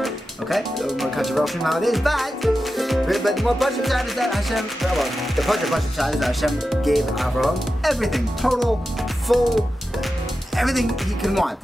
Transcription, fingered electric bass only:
X:1
M:4/4
L:1/16
Q:"Swing 16ths" 1/4=126
K:Bdor
V:1 name="Fingered electric bass" clef=bass
E,, z E,,, E,,, E,,2 E,,, z E,,2 E,,, E,,, E,, z E,,, E,,, | z2 E,,, E,,, z2 E,,, z E,,2 E,,, E,,, z2 E,,, E,,, | z2 E,,, E,,, z2 E,,, z3 E,,, E,,, E,,2 E,,, E,,, | D,, z A,,, A,,, z2 A,,, z D,,2 A,,, A,,, D,, z A,,, A,,, |
z2 E,,, E,,, E,,2 E,,, z E,,2 E,,, E,,, E,, z E,,, E,,, | z2 E,,, E,,, E,,2 E,,, z E,,2 E,,, E,,, z2 E,,, E,,, |]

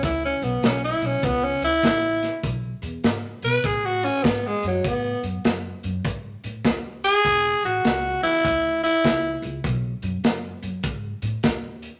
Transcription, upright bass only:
X:1
M:4/4
L:1/8
Q:"Swing" 1/4=100
K:Emix
V:1 name="Upright bass" clef=bass
D,, B,,, B,,, B,,, C,, D,, A,,,2 | B,,, E,, G,, B,, A,,2 G,, F,, | A,, F,, F,, F,, G,, A,, ^D,,2 | E,,, A,,, C,, E,, D,,2 C,, C,, |
B,,, F,, F,, F,, G,, A,, ^D,,2 |]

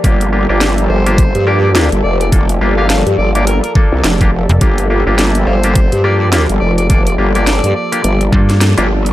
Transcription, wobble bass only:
X:1
M:4/4
L:1/16
Q:"Swing 16ths" 1/4=105
K:Gm
V:1 name="Wobble bass" clef=bass
G,,,3 G,,,3 G,,,3 G,,4 G,,, F,,,2- | F,,,2 G,,,3 G,, G,,,3 z2 C,, F,,,3 z | G,,,3 G,,,3 G,,,3 G,,4 G,,, F,,,2- | F,,,2 G,,,3 G,, z2 G,,,2 z3 G,,,3 |]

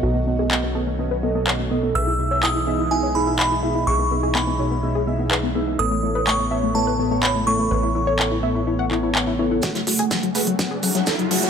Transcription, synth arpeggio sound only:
X:1
M:4/4
L:1/16
Q:1/4=125
K:F#dor
V:1 name="Synth arpeggio sound"
F B, B, G B, B, A B, B, B B, B, c B, B, B, | B E E c E E e E E c E E d E E E | G B, B, G B, B, c B, B, G B, B, B B, B, B, | A A, A, B A, A, e A, A, B A, A, c A, A, A, |
B E E c E E e E E f E E f E E E | F F, F, G F, F, B F, F, G F, F, A F, F, F, |]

